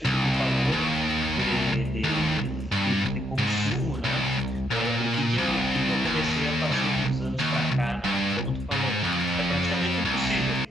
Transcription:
\new Staff \with { instrumentName = "Distorted electric guitar" } { \clef bass \time 4/4 \key c \minor \tempo 4 = 90 c,4 ees,4 c,8 c,8 ees,8 c,8 | g,8 c,8 aes,8 c,8 c,8 c,8 bes,4 | c,4 ees,4 c,8 c,8 ees,8 c,8 | g,8 c,8 aes,8 f,4. c,4 | }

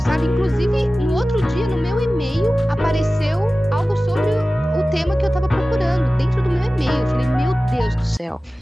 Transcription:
<<
  \new Staff \with { instrumentName = "Soft synth lead" } { \time 6/8 \key b \major \tempo 4. = 44 ais'8 gis'8 fis'16 ais'16 ais'4 cis''8 | dis''8 cis''8 b'8 dis''4 cis''8~ | cis''4 r8 dis''8 fis''8 ais''8 | }
  \new Staff \with { instrumentName = "Grand piano" } { \time 6/8 \key b \major <b, b dis' ais' cis''>4 r8 <b, b dis' ais' cis''>4 r8 | <gis dis' fis' ais' b'>4 r8 <gis dis' fis' ais' b'>4 r8 | <b, b dis' ais' c'' cis''>4 r8 <b, b dis' ais' cis''>4 r8 | }
  \new Staff \with { instrumentName = "Horn section" } { \time 6/8 \key b \major r2. | r2. | <dis cis' fis'>2~ <dis cis' fis'>8 r8 | }
  \new Staff \with { instrumentName = "Fingered electric bass" } { \clef bass \time 6/8 \key b \major b,,2~ b,,8 a,,8 | gis,,2 dis,8 c,8 | b,,2~ b,,8 a,,8 | }
>>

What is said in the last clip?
sabe? Inclusive, no outro dia, no meu e-mail, apareceu algo sobre o tema que eu tava procurando dentro do meu e-mail. Eu falei, meu Deus do céu,